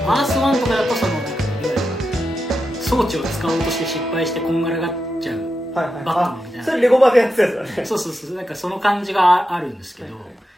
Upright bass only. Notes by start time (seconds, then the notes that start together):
Already playing: D#2
0.29 E2
0.53 muted upright bass stroke
0.65 B2
0.89 muted upright bass stroke
1.02 A2
1.26 muted upright bass stroke
1.40 G#2
1.63 muted upright bass stroke
1.76 F#2
2.14 E2
2.49 C#2
2.74 muted upright bass stroke
2.87 B1
3.10 muted upright bass stroke
3.23 G#1
3.47 muted upright bass stroke
3.61 E2